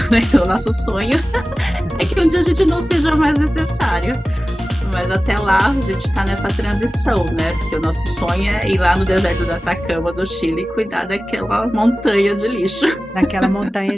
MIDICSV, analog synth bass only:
0, 0, Header, 1, 2, 480
1, 0, Start_track
1, 0, Key_signature, -5, "minor"
1, 0, Tempo, 447761
1, 719, Time_signature, 4, 2, 24, 8
1, 14642, End_track
2, 0, Start_track
2, 0, Title_t, "Analog synth bass"
2, 0, Program_c, 0, 38
2, 118, Note_on_c, 0, 29, 90
2, 193, Note_off_c, 0, 29, 0
2, 359, Note_on_c, 0, 29, 86
2, 433, Note_off_c, 0, 29, 0
2, 479, Note_on_c, 0, 29, 92
2, 553, Note_off_c, 0, 29, 0
2, 599, Note_on_c, 0, 29, 88
2, 673, Note_off_c, 0, 29, 0
2, 839, Note_on_c, 0, 29, 85
2, 913, Note_off_c, 0, 29, 0
2, 960, Note_on_c, 0, 29, 96
2, 1034, Note_off_c, 0, 29, 0
2, 1079, Note_on_c, 0, 29, 87
2, 1153, Note_off_c, 0, 29, 0
2, 1320, Note_on_c, 0, 29, 84
2, 1394, Note_off_c, 0, 29, 0
2, 1439, Note_on_c, 0, 29, 105
2, 1513, Note_off_c, 0, 29, 0
2, 1558, Note_on_c, 0, 29, 90
2, 1632, Note_off_c, 0, 29, 0
2, 1800, Note_on_c, 0, 41, 81
2, 1874, Note_off_c, 0, 41, 0
2, 1920, Note_on_c, 0, 30, 99
2, 1993, Note_off_c, 0, 30, 0
2, 2039, Note_on_c, 0, 29, 91
2, 2113, Note_off_c, 0, 29, 0
2, 2279, Note_on_c, 0, 29, 83
2, 2353, Note_off_c, 0, 29, 0
2, 2400, Note_on_c, 0, 29, 93
2, 2473, Note_off_c, 0, 29, 0
2, 2520, Note_on_c, 0, 29, 91
2, 2593, Note_off_c, 0, 29, 0
2, 2759, Note_on_c, 0, 34, 90
2, 2833, Note_off_c, 0, 34, 0
2, 2878, Note_on_c, 0, 34, 94
2, 2953, Note_off_c, 0, 34, 0
2, 2998, Note_on_c, 0, 34, 89
2, 3073, Note_off_c, 0, 34, 0
2, 3239, Note_on_c, 0, 34, 87
2, 3313, Note_off_c, 0, 34, 0
2, 3358, Note_on_c, 0, 34, 100
2, 3432, Note_off_c, 0, 34, 0
2, 3478, Note_on_c, 0, 34, 87
2, 3552, Note_off_c, 0, 34, 0
2, 3717, Note_on_c, 0, 46, 81
2, 3792, Note_off_c, 0, 46, 0
2, 3839, Note_on_c, 0, 36, 99
2, 3913, Note_off_c, 0, 36, 0
2, 3956, Note_on_c, 0, 34, 97
2, 4032, Note_off_c, 0, 34, 0
2, 4197, Note_on_c, 0, 34, 84
2, 4272, Note_off_c, 0, 34, 0
2, 4317, Note_on_c, 0, 34, 97
2, 4392, Note_off_c, 0, 34, 0
2, 4438, Note_on_c, 0, 34, 94
2, 4513, Note_off_c, 0, 34, 0
2, 4677, Note_on_c, 0, 34, 87
2, 4752, Note_off_c, 0, 34, 0
2, 4796, Note_on_c, 0, 34, 97
2, 4872, Note_off_c, 0, 34, 0
2, 4917, Note_on_c, 0, 34, 88
2, 4992, Note_off_c, 0, 34, 0
2, 5157, Note_on_c, 0, 34, 85
2, 5232, Note_off_c, 0, 34, 0
2, 5277, Note_on_c, 0, 34, 100
2, 5352, Note_off_c, 0, 34, 0
2, 5398, Note_on_c, 0, 34, 87
2, 5473, Note_off_c, 0, 34, 0
2, 5637, Note_on_c, 0, 46, 84
2, 5712, Note_off_c, 0, 46, 0
2, 5757, Note_on_c, 0, 36, 101
2, 5832, Note_off_c, 0, 36, 0
2, 5877, Note_on_c, 0, 34, 91
2, 5952, Note_off_c, 0, 34, 0
2, 6117, Note_on_c, 0, 34, 84
2, 6192, Note_off_c, 0, 34, 0
2, 6237, Note_on_c, 0, 34, 91
2, 6312, Note_off_c, 0, 34, 0
2, 6357, Note_on_c, 0, 34, 90
2, 6432, Note_off_c, 0, 34, 0
2, 6597, Note_on_c, 0, 32, 85
2, 6672, Note_off_c, 0, 32, 0
2, 6717, Note_on_c, 0, 32, 99
2, 6792, Note_off_c, 0, 32, 0
2, 6839, Note_on_c, 0, 32, 91
2, 6913, Note_off_c, 0, 32, 0
2, 7078, Note_on_c, 0, 32, 83
2, 7153, Note_off_c, 0, 32, 0
2, 7199, Note_on_c, 0, 32, 104
2, 7273, Note_off_c, 0, 32, 0
2, 7320, Note_on_c, 0, 32, 89
2, 7393, Note_off_c, 0, 32, 0
2, 7559, Note_on_c, 0, 44, 87
2, 7633, Note_off_c, 0, 44, 0
2, 7679, Note_on_c, 0, 34, 102
2, 7753, Note_off_c, 0, 34, 0
2, 7799, Note_on_c, 0, 32, 94
2, 7873, Note_off_c, 0, 32, 0
2, 8038, Note_on_c, 0, 32, 88
2, 8113, Note_off_c, 0, 32, 0
2, 8157, Note_on_c, 0, 32, 96
2, 8232, Note_off_c, 0, 32, 0
2, 8279, Note_on_c, 0, 32, 93
2, 8353, Note_off_c, 0, 32, 0
2, 8517, Note_on_c, 0, 32, 86
2, 8592, Note_off_c, 0, 32, 0
2, 8637, Note_on_c, 0, 32, 96
2, 8712, Note_off_c, 0, 32, 0
2, 8757, Note_on_c, 0, 32, 97
2, 8832, Note_off_c, 0, 32, 0
2, 8998, Note_on_c, 0, 32, 85
2, 9073, Note_off_c, 0, 32, 0
2, 9118, Note_on_c, 0, 32, 97
2, 9193, Note_off_c, 0, 32, 0
2, 9236, Note_on_c, 0, 32, 89
2, 9312, Note_off_c, 0, 32, 0
2, 9476, Note_on_c, 0, 44, 81
2, 9552, Note_off_c, 0, 44, 0
2, 9599, Note_on_c, 0, 32, 100
2, 9673, Note_off_c, 0, 32, 0
2, 9716, Note_on_c, 0, 32, 93
2, 9792, Note_off_c, 0, 32, 0
2, 9955, Note_on_c, 0, 32, 90
2, 10031, Note_off_c, 0, 32, 0
2, 10077, Note_on_c, 0, 32, 99
2, 10152, Note_off_c, 0, 32, 0
2, 10196, Note_on_c, 0, 32, 90
2, 10272, Note_off_c, 0, 32, 0
2, 10317, Note_on_c, 0, 34, 87
2, 12214, Note_off_c, 0, 34, 0
2, 12238, Note_on_c, 0, 34, 88
2, 14134, Note_off_c, 0, 34, 0
2, 14160, Note_on_c, 0, 29, 86
2, 14642, Note_off_c, 0, 29, 0
2, 14642, End_track
0, 0, End_of_file